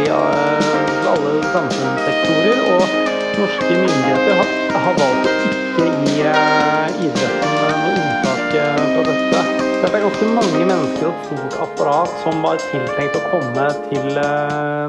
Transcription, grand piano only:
0.05 2.20 D#2 medium
0.05 2.20 D#3 medium
0.05 0.57 A#3 medium
0.05 0.57 D#4 medium
0.05 0.58 G4 medium
0.05 0.58 D#5 medium
0.73 0.84 A#3 medium
0.73 0.84 D#4 medium
0.73 0.85 G4 medium
0.73 0.85 C5 medium
0.87 1.29 A#3 medium
0.87 1.29 D#4 medium
0.87 1.29 G4 medium
0.87 1.29 A#4 loud
1.41 1.73 A#3 medium
1.41 1.73 D#4 medium
1.41 1.74 G4 medium
1.41 1.74 A#4 medium
1.82 2.14 A#3 medium
1.82 2.14 D#4 medium
1.82 2.15 G4 medium
1.82 2.15 A#4 medium
2.23 4.38 G#1 medium
2.23 4.38 G#2 medium
2.23 2.75 C4 medium
2.23 2.75 D#4 medium
2.23 2.75 G#4 medium
2.23 2.76 D#5 medium
2.93 3.03 C4 medium
2.93 3.03 D#4 medium
2.93 3.03 G#4 medium
2.93 3.04 D#5 medium
3.06 3.47 C4 medium
3.06 3.47 D#4 medium
3.06 3.48 G#4 medium
3.06 3.48 C5 medium
3.60 3.91 C4 medium
3.60 3.92 D#4 medium
3.60 3.92 G#4 medium
3.60 3.92 D#5 medium
4.01 4.32 C4 medium
4.01 4.33 D#4 medium
4.01 4.33 G#4 medium
4.01 4.33 F5 medium
4.42 6.57 C2 medium
4.42 6.57 C3 medium
4.42 4.94 C4 medium
4.42 4.94 D#4 medium
4.42 4.94 G4 medium
4.42 4.95 D#5 medium
5.10 5.21 C4 medium
5.10 5.21 D#4 medium
5.10 5.21 G4 medium
5.10 5.22 D#5 medium
5.24 5.65 C4 medium
5.24 5.65 D#4 medium
5.24 5.66 G4 medium
5.24 5.66 A#4 medium
5.78 6.09 C4 medium
5.78 6.09 D#4 medium
5.78 6.10 G4 medium
5.78 6.10 D#5 medium
6.19 6.50 C4 medium
6.19 6.50 D#4 medium
6.19 6.51 G4 medium
6.19 6.51 D5 medium
6.59 8.74 D2 medium
6.59 8.74 D3 medium
6.59 7.11 A#3 medium
6.59 7.11 D4 medium
6.59 7.11 F4 medium
6.59 7.12 D5 medium
7.26 7.38 A#3 medium
7.26 7.38 D4 medium
7.26 7.38 F4 medium
7.26 7.39 G4 medium
7.40 7.82 A#3 medium
7.40 7.82 D4 medium
7.40 7.83 F4 medium
7.40 7.83 D5 medium
7.96 8.27 A#3 medium
7.96 8.27 D4 medium
7.96 8.27 F4 medium
7.96 8.28 F5 medium
8.36 8.67 A#3 medium
8.36 8.68 D4 medium
8.36 8.68 F4 medium
8.36 8.68 D5 medium
8.76 10.91 C2 medium
8.76 10.91 C3 medium
8.76 9.28 C4 medium
8.76 9.29 D#4 medium
8.76 9.29 G4 medium
8.76 9.29 D#5 medium
9.44 9.55 C4 medium
9.44 9.56 D#4 medium
9.44 9.56 G4 medium
9.44 9.57 D#5 medium
9.58 10.00 C4 medium
9.58 10.00 D#4 medium
9.58 10.00 G4 medium
9.58 10.01 D#5 medium
10.13 10.44 C4 medium
10.13 10.44 D#4 medium
10.13 10.45 G4 medium
10.13 10.45 D#5 medium
10.53 10.85 C4 medium
10.53 10.85 D#4 medium
10.53 10.85 G4 medium
10.53 10.86 D#5 medium
10.94 13.10 D2 soft
10.94 13.10 D3 soft
10.94 11.26 G#3 medium
10.94 11.26 F4 soft
10.94 11.27 D5 medium
11.35 11.67 G#3 medium
11.35 11.67 F4 soft
11.35 11.68 A#4 medium
11.76 11.97 G#3 soft
11.76 11.98 F4 medium
11.76 11.98 A#4 medium
12.03 12.56 G#3 medium
12.03 12.56 F4 soft
12.03 12.56 D5 medium
12.73 13.04 G#3 medium
12.73 13.04 F4 soft
12.73 13.05 D5 medium
13.13 14.64 D2 soft
13.13 14.64 D3 soft
13.13 13.44 G#3 medium
13.13 13.45 F4 soft
13.13 13.46 D5 medium
13.54 13.85 G#3 medium
13.54 13.86 F4 medium
13.54 13.86 D5 medium
13.94 14.16 G#3 medium
13.94 14.16 F4 medium
13.94 14.17 D5 medium
14.21 14.64 G#3 medium
14.21 14.64 F4 medium
14.21 14.64 D5 medium

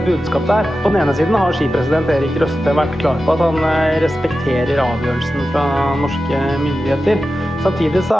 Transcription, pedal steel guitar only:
0.00 0.23 B4 medium
0.64 1.36 D5 medium
1.37 2.79 D5 medium
3.57 4.30 E5 medium
4.31 5.03 D5 medium
5.04 5.78 C#5 medium
5.77 7.23 B4 medium
7.23 8.10 D5 medium

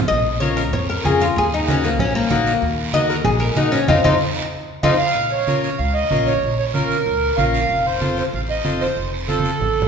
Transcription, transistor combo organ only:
0.42 0.64 C#4 medium
0.42 0.64 F4 medium
0.42 0.64 A#4 medium
1.04 1.26 C#4 medium
1.04 1.27 F4 medium
1.04 1.27 A#4 medium
1.67 1.90 D#4 medium
1.67 1.90 F#4 medium
1.67 1.90 A#4 medium
2.31 2.53 D#4 medium
2.31 2.53 F#4 medium
2.31 2.53 A#4 medium
2.94 3.16 D#4 medium
2.94 3.16 F#4 medium
2.94 3.17 A#4 medium
3.57 3.79 D#4 medium
3.57 3.80 F#4 medium
3.57 3.80 A#4 medium
3.88 3.99 D#4 medium
3.88 3.99 F4 medium
3.88 3.99 A4 medium
4.04 4.15 D#4 loud
4.04 4.15 F4 loud
4.04 4.15 A4 medium
4.84 4.94 D#4 loud
4.84 4.94 F4 loud
4.84 4.94 A4 medium
5.47 5.70 C#4 medium
5.47 5.70 F4 medium
5.47 5.70 A#4 medium
6.11 6.33 C#4 medium
6.11 6.34 F4 medium
6.11 6.34 A#4 medium
6.75 6.97 C#4 medium
6.75 6.97 F4 medium
6.75 6.97 A#4 medium
7.37 7.60 C#4 medium
7.37 7.61 F4 medium
7.37 7.61 A#4 medium
8.01 8.23 C4 medium
8.01 8.24 F4 medium
8.01 8.24 A4 medium
8.64 8.87 C4 medium
8.64 8.87 F4 medium
8.64 8.87 A4 medium
9.29 9.51 C4 medium
9.29 9.51 F4 medium
9.29 9.51 A4 medium

